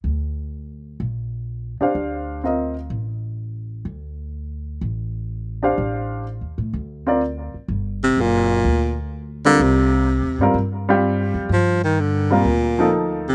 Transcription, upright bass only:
X:1
M:4/4
L:1/8
Q:"Swing" 1/4=126
K:Gm
V:1 name="Upright bass" clef=bass
D,,4 B,,,3 z | D,,4 A,,,4 | D,,4 A,,,4 | A,,,2- (3A,,, E,, A,, D,,3 z |
G,,,2 ^F,,,2 D,,4 | C,,2- (3C,, E,, G,, G,,3 F,, | G,,4 D,,4 |]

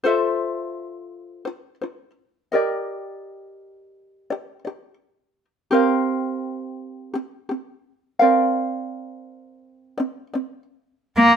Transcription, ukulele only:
X:1
M:4/4
L:1/8
Q:1/4=84
K:F
V:1 name="Ukulele"
[FAce]4 [Fc] [Fc] z [GBd_e]- | [GBd_e]4 [Gd] [Gd] z2 | [CGBf]4 [CG] [CG] z [CBdf]- | [CBdf]4 [Cd] [Cd] z2 |]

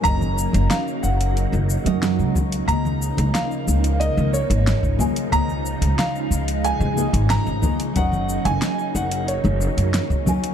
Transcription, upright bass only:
X:1
M:4/4
L:1/16
Q:1/4=91
K:Db
V:1 name="Upright bass" clef=bass
G,,,2 z G,,, z2 G,,,2 z G,,, z G,,2 D,,2 z | D,,2 z D,, z2 D,,2 z D,, z A,,, z A,,, z2 | D,,2 z D,, z2 D,,2 z D,, z A,,, z A,,, z2 | G,,,2 z G,,, z2 G,,,2 z G,,, z G,, z D,, z2 |]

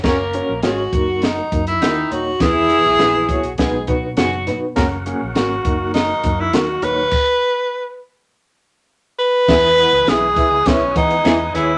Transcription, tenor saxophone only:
X:1
M:4/4
L:1/16
Q:1/4=102
K:Elyd
V:1 name="Tenor saxophone"
z4 F4 D3 E3 F2 | G8 z8 | z4 F4 D3 E F2 B2- | B6 z8 B2- |
B4 G4 C2 D4 E2 |]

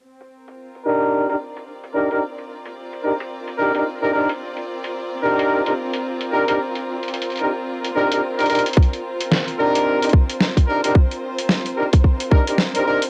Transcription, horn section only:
X:1
M:4/4
L:1/16
Q:"Swing 16ths" 1/4=110
K:Cm
V:1 name="Horn section"
z6 [DEGB]3 [DEGB] z4 [DEGB] [DEGB] | z6 [DEGB] z3 [DEGB] [DEGB] z [DEGB] [DEGB] z | z6 [DEGB]3 [DEGB] z4 [DEGB] [DEGB] | z6 [DEGB] z3 [DEGB] [DEGB] z [DEGB] [DEGB] z |
z6 [DEGB]3 [DEGB] z4 [DEGB] [DEGB] | z6 [DEGB] z3 [DEGB] [DEGB] z [DEGB] [DEGB] z |]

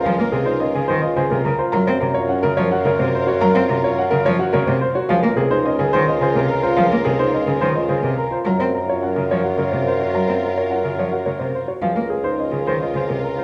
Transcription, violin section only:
X:1
M:3/4
L:1/16
Q:1/4=107
K:Db
V:1 name="Violin section"
[FB]8- [FB]3 z | [FB]12- | [FB]8- [FB]3 z | [FB]12- |
[FB]8- [FB]3 z | [FB]12- | [FB]8- [FB]3 z | [FB]12 |]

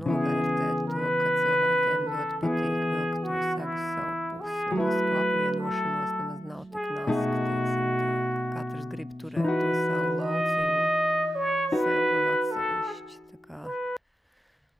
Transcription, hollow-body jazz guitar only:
X:1
M:4/4
L:1/8
Q:"Swing" 1/4=52
K:C#m
V:1 name="Hollow-body jazz guitar"
[C,E,B,]4 [E,B,]4 | [F,A,E]4 [B,,A,DG]4 | [E,DF]4 [DF]4 |]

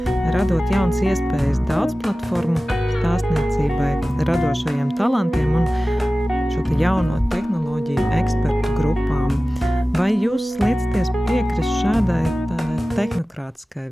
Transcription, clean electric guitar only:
X:1
M:4/4
L:1/16
Q:"Swing 16ths" 1/4=91
K:G#m
V:1 name="Clean electric guitar"
F3 G G2 F2 z2 D z4 z | F3 G G2 F2 z2 ^E z4 z | F3 G G2 F2 z2 D z4 z | F3 G G2 F2 z2 ^E z4 z |
F3 G G2 F2 z2 D z4 z |]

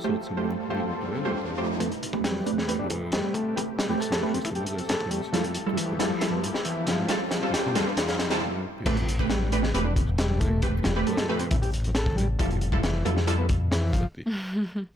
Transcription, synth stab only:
X:1
M:4/4
L:1/16
Q:1/4=136
K:Am
V:1 name="Synth stab"
[A,FGc] z2 [A,FGc]3 [A,FGc] z4 [A,FGc] z2 [A,FGc] z | [A,CGB] z2 [A,CGB] z2 [A,CGB] z [A,CGB] z6 z | [A,CGB] z2 [A,CGB]3 [A,CGB] z8 z | [G,EFA] z2 [G,EFA] z2 [G,EFA] z [G,EFA] z6 z |
[G,CFA] z2 [G,CFA]3 [G,CFA] z4 [G,CFA] z4 | [A,CGB] z2 [A,CGB] z2 [A,CGB] z [A,CGB] z6 z | [A,CGB] z2 [A,CGB]3 [A,CGB] z8 z | [G,EFA] z2 [G,EFA] z2 [G,EFA] z [G,EFA] z6 z |]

